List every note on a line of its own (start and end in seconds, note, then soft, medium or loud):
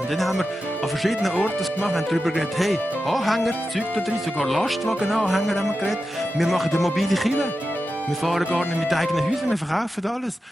0.02 0.19 G2 medium
0.02 0.19 E3 medium
0.02 0.18 C4 medium
0.02 0.17 E4 medium
0.02 0.22 D5 medium
0.02 0.21 D5 medium
0.18 0.32 E3 soft
0.18 0.33 C4 soft
0.18 0.32 E4 medium
0.18 0.34 C5 medium
0.18 0.35 C5 medium
0.32 0.49 A2 medium
0.32 0.49 F3 medium
0.32 0.48 A3 medium
0.32 0.47 D4 medium
0.32 0.60 D5 medium
0.32 0.62 D5 medium
0.48 0.60 F3 soft
0.48 0.60 A3 soft
0.48 0.61 D4 soft
0.60 0.77 A2 medium
0.60 0.77 F3 medium
0.60 0.76 A3 medium
0.60 0.75 D4 medium
0.60 0.92 D5 medium
0.60 0.93 D5 medium
0.76 0.89 F3 soft
0.76 0.90 A3 soft
0.76 0.90 D4 medium
0.90 1.06 A2 soft
0.90 1.07 F3 soft
0.90 1.06 A3 medium
0.90 1.04 D4 medium
0.90 1.19 E5 medium
0.90 1.22 E5 loud
1.06 1.17 F3 soft
1.06 1.17 A3 soft
1.06 1.18 D4 soft
1.18 1.35 A2 medium
1.18 1.35 F3 medium
1.18 1.34 A3 medium
1.18 1.33 D4 medium
1.18 1.49 F5 medium
1.18 1.38 F5 loud
1.34 1.47 F3 soft
1.34 1.47 A3 medium
1.34 1.47 D4 medium
1.34 1.52 A5 loud
1.47 1.64 G2 medium
1.47 1.64 D3 medium
1.47 1.63 B3 medium
1.47 1.63 D4 medium
1.47 1.75 D5 medium
1.47 1.78 D5 medium
1.64 1.76 D3 soft
1.64 1.77 B3 soft
1.64 1.77 D4 medium
1.76 1.93 G2 medium
1.76 1.94 D3 medium
1.76 1.93 B3 medium
1.76 1.91 D4 medium
1.76 2.07 D5 medium
1.76 2.09 D5 loud
1.92 2.05 D3 soft
1.92 2.05 B3 medium
1.92 2.06 D4 medium
2.05 2.22 G2 soft
2.05 2.21 D3 medium
2.05 2.20 B3 medium
2.05 2.18 D4 medium
2.05 2.36 B4 medium
2.05 2.38 B4 medium
2.20 2.33 D3 soft
2.20 2.34 B3 soft
2.20 2.34 D4 soft
2.34 2.51 G2 medium
2.34 2.51 D3 medium
2.34 2.50 B3 medium
2.34 2.48 D4 medium
2.34 2.52 D5 medium
2.34 2.54 D5 medium
2.49 2.62 D3 soft
2.49 2.63 B3 medium
2.49 2.64 D4 medium
2.49 2.65 C5 medium
2.62 2.80 G2 medium
2.62 2.80 E3 medium
2.62 2.80 C4 medium
2.62 2.78 E4 medium
2.62 2.95 D5 medium
2.62 2.97 D5 medium
2.79 2.91 E3 soft
2.79 2.91 C4 soft
2.79 2.92 E4 soft
2.90 3.08 G2 medium
2.90 3.09 E3 medium
2.90 3.08 C4 medium
2.90 3.06 E4 medium
2.90 3.24 C5 medium
2.95 3.25 C5 medium
3.07 3.21 E3 soft
3.07 3.22 C4 soft
3.07 3.22 E4 medium
3.21 3.38 G2 medium
3.21 3.38 E3 soft
3.21 3.37 C4 soft
3.21 3.37 E4 medium
3.21 3.54 E5 medium
3.21 3.53 E5 medium
3.38 3.50 E3 soft
3.38 3.51 C4 soft
3.38 3.51 E4 soft
3.51 3.68 G2 medium
3.51 3.68 E3 medium
3.51 3.66 C4 medium
3.51 3.66 E4 medium
3.51 3.70 G5 medium
3.51 3.68 G5 medium
3.67 3.80 E3 soft
3.67 3.80 C4 soft
3.67 3.81 E4 soft
3.67 3.83 E5 medium
3.80 3.97 A2 medium
3.80 3.97 F3 medium
3.80 3.97 C4 medium
3.80 3.96 F4 medium
3.80 4.11 F5 medium
3.80 4.10 F5 medium
3.97 4.09 F3 soft
3.97 4.09 C4 soft
3.97 4.10 F4 soft
4.09 4.26 A2 medium
4.09 4.25 F3 medium
4.09 4.24 C4 medium
4.09 4.23 F4 medium
4.09 4.37 F5 medium
4.09 4.41 F5 medium
4.24 4.38 F3 soft
4.24 4.39 C4 medium
4.24 4.38 F4 medium
4.38 4.55 A2 soft
4.38 4.55 F3 medium
4.38 4.55 C4 soft
4.38 4.54 F4 medium
4.38 4.70 C5 medium
4.55 4.66 F3 soft
4.55 4.67 C4 soft
4.55 4.67 F4 soft
4.67 4.84 A2 medium
4.67 4.84 F3 medium
4.67 4.84 C4 medium
4.67 4.83 F4 medium
4.67 4.86 D5 medium
4.84 4.97 F3 soft
4.84 4.98 C4 soft
4.84 4.97 F4 medium
4.84 4.97 C5 medium
4.84 4.99 C5 medium
4.97 5.14 G2 medium
4.97 5.14 D3 medium
4.97 5.14 B3 medium
4.97 5.12 D4 medium
4.97 5.27 D5 medium
4.97 5.25 D5 medium
5.13 5.26 D3 soft
5.13 5.27 B3 soft
5.13 5.27 D4 soft
5.26 5.43 G2 medium
5.26 5.43 D3 medium
5.26 5.42 B3 medium
5.26 5.41 D4 medium
5.26 5.59 D5 medium
5.26 5.57 D5 medium
5.42 5.57 D3 soft
5.42 5.56 B3 soft
5.42 5.56 D4 medium
5.56 5.72 G2 soft
5.56 5.73 D3 medium
5.56 5.72 B3 medium
5.56 5.70 D4 soft
5.56 5.85 E5 medium
5.56 5.84 E5 medium
5.72 5.83 D3 soft
5.72 5.84 B3 soft
5.72 5.85 D4 soft
5.83 6.01 G2 medium
5.83 6.01 D3 medium
5.83 6.01 B3 medium
5.83 5.99 D4 medium
5.83 6.01 F5 medium
5.83 5.86 G5 medium
6.01 6.13 D3 soft
6.01 6.14 B3 soft
6.01 6.13 D4 medium
6.13 6.29 G2 medium
6.13 6.30 E3 medium
6.13 6.29 C4 medium
6.13 6.28 D4 medium
6.13 6.41 E5 medium
6.13 6.42 E5 medium
6.30 6.42 E3 soft
6.30 6.42 C4 soft
6.30 6.43 D4 soft
6.43 6.59 G2 medium
6.43 6.59 E3 medium
6.43 6.59 C4 medium
6.43 6.57 D4 medium
6.43 6.74 E5 medium
6.58 6.71 E3 soft
6.58 6.72 C4 medium
6.58 6.72 D4 soft
6.71 6.88 G2 soft
6.71 6.88 E3 medium
6.71 6.87 C4 medium
6.71 6.87 D4 medium
6.71 7.03 C5 loud
6.71 6.88 C5 medium
6.88 7.01 E3 soft
6.88 7.01 C4 soft
6.88 7.01 D4 soft
6.88 7.02 C5 medium
7.00 7.17 G2 medium
7.00 7.18 E3 medium
7.00 7.18 C4 medium
7.00 7.17 D4 medium
7.00 7.18 D5 medium
7.17 7.31 E3 soft
7.17 7.31 C4 medium
7.17 7.31 D4 medium
7.17 7.29 C5 medium
7.29 7.47 G2 medium
7.29 7.47 D3 medium
7.29 7.47 B3 medium
7.29 7.46 D4 medium
7.29 7.60 D5 medium
7.29 7.57 D5 medium
7.48 7.60 D3 soft
7.48 7.60 B3 soft
7.48 7.60 D4 soft
7.58 7.76 G2 medium
7.58 7.76 D3 medium
7.58 7.75 B3 medium
7.58 7.74 D4 medium
7.58 7.75 E5 medium
7.58 7.77 E5 medium
7.74 7.87 D3 soft
7.74 7.88 B3 medium
7.74 7.88 D4 soft
7.74 7.88 D5 medium
7.74 7.89 D5 medium
7.87 8.04 G2 medium
7.87 8.04 D3 medium
7.87 8.04 B3 medium
7.87 8.03 D4 soft
7.87 8.23 G5 medium
7.87 8.33 G5 medium
8.04 8.16 D3 soft
8.04 8.16 B3 soft
8.04 8.17 D4 soft
8.16 8.33 G2 medium
8.16 8.33 D3 medium
8.16 8.32 B3 medium
8.16 8.31 D4 medium
8.32 8.45 D3 soft
8.32 8.46 B3 medium
8.32 8.46 D4 medium
8.44 8.62 G2 medium
8.44 8.62 E3 medium
8.44 8.61 C4 medium
8.44 8.60 E4 medium
8.44 8.60 E5 medium
8.44 8.73 E5 medium
8.61 8.73 E3 soft
8.61 8.74 C4 soft
8.61 8.75 E4 soft
8.61 8.75 F5 medium
8.73 8.91 G2 medium
8.73 8.91 E3 medium
8.73 8.90 C4 medium
8.73 8.89 E4 medium
8.73 9.04 E5 medium
8.73 9.04 E5 loud
8.90 9.02 E3 soft
8.90 9.03 C4 soft
8.90 9.03 E4 medium
9.02 9.20 G2 soft
9.02 9.19 E3 medium
9.02 9.18 C4 medium
9.02 9.16 E4 medium
9.02 9.31 C5 loud
9.02 9.28 C5 medium
9.17 9.31 E3 soft
9.17 9.32 C4 soft
9.17 9.32 E4 soft
9.28 9.48 G2 medium
9.28 9.35 C5 medium
9.28 9.49 D5 medium
9.32 9.48 E3 medium
9.32 9.47 C4 medium
9.32 9.46 E4 medium
9.32 9.47 D5 medium
9.48 9.53 C4 soft
9.48 9.53 E4 medium
9.48 9.53 C5 medium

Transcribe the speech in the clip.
Und dann haben wir an verschiedenen Orten das gemacht, wir haben darüber geredet, hey, Anhänger, Zeug da drin, sogar Lastwagen-Anhänger haben wir geredet. Wir machen eine mobile Kille. Wir fahren gar nicht mit eigenen Häusern, wir verkaufen alles.